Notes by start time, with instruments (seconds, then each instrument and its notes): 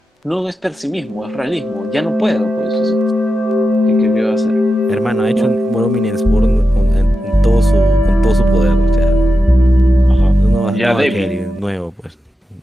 0.53 ambient pad A3 G4 C5
6.23 sub bass E1, ambient pad G3 E4 D5
7.33 sub bass G1
8.04 sub bass E1
9.47 sub bass B1
10.18 sub bass G1